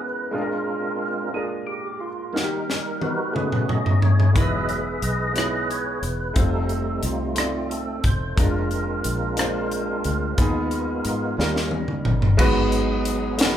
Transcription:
Already playing: E3 G#3 B3 C#4 E4 A#4 B4
0.00 B4
0.31 A#2 G#3 A#3 C4 D4 F4 G#4 A#4
0.41 A#4
1.33 G#3 A#3 D4 F4 G#4 A#4
1.67 G4
2.00 F4
2.33 D#3 G3 A#3 D#4 F#4 A#4, snare
2.43 G4
2.70 snare
3.01 D#4 F#4 B4, high tom
3.32 B2 A3 C#4 D#4 G#4, mid tom
3.36 B4
3.52 mid tom
3.69 D#5, mid tom
3.86 floor tom
4.02 C#5, floor tom
4.20 floor tom
4.33 E1 E3 F#3 G#3 B3 D#4 E4 A#4, kick, closed hi-hat
4.37 G#3 G#4 B4 D#5 E5
4.42 B4
4.69 closed hi-hat
5.02 B1 G#4 B4 D#5, closed hi-hat
5.32 G#3 B3 D#4 E4 C#5, closed hi-hat
5.38 cross-stick
5.70 C#5, closed hi-hat
6.02 E1 B4, closed hi-hat
6.34 F1 G3 A3 C4 D#4 F4 A4 C5, kick, closed hi-hat
6.69 closed hi-hat
7.03 C2 A3 C4 F4, cross-stick, closed hi-hat
7.35 A3 C4 D#4 F4 D5, cross-stick, closed hi-hat
7.70 A4, closed hi-hat
8.04 E1 C5, kick, closed hi-hat
8.36 F1 G#3 A#3 C4 D4 F4 A#4, kick, closed hi-hat
8.71 closed hi-hat
9.04 A#1, closed hi-hat
9.37 G#3 A#3 D4 F4 C5, cross-stick, closed hi-hat
9.71 closed hi-hat
10.04 D2, closed hi-hat
10.37 D#2 D#3 G#3 B3 D#4, kick, closed hi-hat
10.42 G#4
10.71 closed hi-hat
11.05 G#2, cross-stick, closed hi-hat
11.37 D#2 D#3 G3 A#3 C#4, snare
11.41 D#4 A#4
11.56 snare
11.71 high tom
11.88 mid tom
12.05 G1, mid tom
12.22 floor tom
12.37 G#1 G#2 F#3 G#3 B3 D#4 F#4 G#4 B4, kick, crash
12.72 closed hi-hat
13.05 closed hi-hat
13.38 G#3 A#3 D#4 F#4 A#4, snare, closed hi-hat
13.45 B3

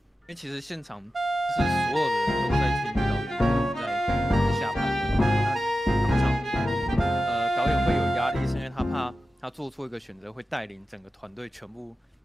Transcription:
1.15 F5
1.58 F2 C3 F3 G#3 C4 F4 G#4 G#5
1.93 A#4 A#5
2.27 C2 C3 F3 G#3 C4 F4
2.50 C#2 C#3 F3 G#3 C#4 F4 G#4 G#5
2.84 G#4 G#5
2.94 G#1 G#2 C#3 F3 G#3 C#4 F4 G4 G5
3.29 F4 F5
3.40 A#1 A#2 C#3 A#3 C4 C#4 F4 A#4 C#5
3.74 D#4 D#5
3.85 F4 F5
4.07 F1 F2 C#3 A#3 C4 C#4 F4 A#4
4.30 G1 G2 C#3 G3 A#3 C#4 G4 A#4 A#5
4.75 C#2 C#3 G3 A#3 C#4 G4 G5
5.03 F1
5.08 F#1
5.12 G1
5.18 G#1 G#2 C3 F3 G#3 C4 F4 G#4 G#5
5.55 A#4 A#5
5.86 G#1 G#2 C3 F3 G#3 C4 F4
6.09 C2 C3 G3 A#3 C4 E4 G#4 G#5
6.44 G#4 G#5
6.53 G1 G2 C3 G3 A#3 C4 E4
6.66 A#4 A#5
6.81 D2
6.87 D#2 G4 G5
6.92 E2
6.97 F2 C3 F3 G#3 C4 F4 F5
7.65 C2 C3 F3 G#3 C4 F4
7.86 F2 C3 F3 G#3 C4 F4
8.34 C2 C3 G3 A#3 C4 E4
8.79 F2 G#3 C4 F4

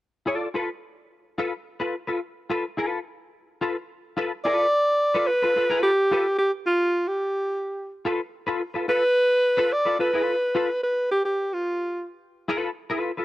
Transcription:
0.26 F4 A4 D5
0.54 F4 A4 B4
1.38 F4 A4 B4
1.80 F4 A4 B4
2.07 F4 A4 B4
2.50 F4 A4 B4
2.77 F4 A4 B4
3.61 F4 A4 B4
4.17 F4 A4 B4
4.44 F4 A4 B4 D5
5.14 F4 A4 B4
5.27 B4
5.42 F4 A4 B4
5.56 F4 A4 B4
5.70 F4 A4 B4
5.83 G4
6.11 F4 A4 B4
6.38 G4
6.66 F4
7.08 G4
8.05 F4 A4 B4
8.47 F4 A4 B4
8.74 F4 A4 B4
8.88 F4 A4 B4
9.57 F4 A4 B4
9.72 D5
9.85 F4 A4 B4
9.99 F4 A4 B4
10.13 F4 A4 B4
10.55 F4 A4 B4
10.83 B4
11.11 G4
11.25 G4
11.53 F4
12.48 F4 A4 B4
12.90 F4 A4 B4
13.17 F4 A4 B4

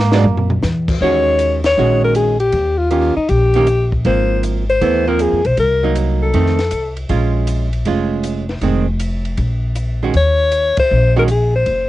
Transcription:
Already playing: G#2 A#3
0.12 F#3 G#3 D4, snare
0.24 F#2, mid tom
0.37 floor tom
0.50 floor tom
0.62 E2, snare, hi-hat pedal
0.88 kick, crash
1.01 D#2 D#3 G#3 C#4 F#4 C#5, kick
1.39 hi-hat pedal, ride
1.64 C#5, snare, ride
1.77 A#1 D#3 G#3 C#4 F#4
2.05 A#4
2.15 G#4, hi-hat pedal, ride
2.40 G4, ride
2.52 D#2, kick, ride
2.78 F4
2.91 D#3 A#3 C#4 F4 G4, hi-hat pedal, ride
3.17 D#4, muted upright bass stroke
3.29 A#1 G4, kick, ride
3.54 D#3 A#3 C#4 G4, ride
3.67 hi-hat pedal, ride
3.92 kick
4.05 G#1 F3 A#3 C4 C5, kick, ride
4.43 hi-hat pedal, ride
4.70 C5
4.81 D#2 E3 A3 B3, kick, ride
5.07 F3 A#3 C4 A#4
5.19 G#4, hi-hat pedal, ride
5.32 F2
5.45 B1 C5, ride
5.57 C2 A#4, kick, ride
5.83 F#3 A#3 D#4
5.95 hi-hat pedal, ride
6.23 A4
6.34 F2 D#3 A3 C4, kick, ride
6.46 snare
6.59 snare, ride
6.71 C2, hi-hat pedal, ride
6.97 ride
7.09 A#1 G#3 C#4 F4, kick, ride
7.47 hi-hat pedal, ride
7.73 ride
7.85 F1 G#3 C#4 F4, kick, ride
8.23 hi-hat pedal, ride
8.49 snare, ride
8.61 F1 D#3 G#3 C4, kick, ride
8.99 hi-hat pedal, ride
9.25 ride
9.37 A#1, kick, ride
9.75 hi-hat pedal, ride
10.03 D#3 G#3 C#4 F#4
10.14 D#2 C#5, kick, ride
10.51 hi-hat pedal, ride
10.77 C5, muted upright bass stroke, kick, ride
10.91 A#1
11.16 D#3 G#3 C#4 F#4 A#4
11.28 G#4, hi-hat pedal, ride
11.56 C5
11.66 F#1, kick, ride

